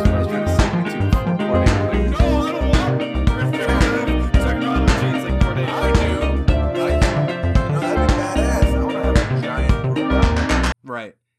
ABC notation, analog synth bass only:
X:1
M:4/4
L:1/16
Q:1/4=112
K:Cm
V:1 name="Analog synth bass" clef=bass
F,,2 z F,, F, F, z G,, F, F, z F,, G,,2 =B,,,2 | C,,2 z C,, C, C, z C,, C, C, z C,, z2 =B,,,2 | C,,2 z C,, C, C, z C,, C, C, z C,, E,,2 _D,,2 | D,,2 z D,, D, D, z F,, D, D, z D,, z2 C,,2 |
C,,2 z C,, C, C, z C,, C, C, z C,, E,,2 =B,,,2 |]